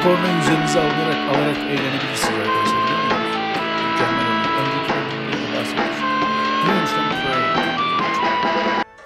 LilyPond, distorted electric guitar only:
\new Staff \with { instrumentName = "Distorted electric guitar" } { \clef bass \time 4/4 \key d \lydian \tempo 4 = 136 <d a d'>2 <d a d'>2 | <a, e a>2 <a, e a>2 | <a, e a>2 <a, e a>2 | <d a d'>2 <d a d'>2 |
<e, b, e>2 <a, e a>2 | }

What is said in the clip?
kornayı üzerinize alınarak alarak eğlenebilirsiniz arkadaşlar biliyor muydunuz? Mükemmel oluyor. Önceki bölümümde de bahsetmiştim. Bu neymiş lan? Prayer diyor. Geç baba.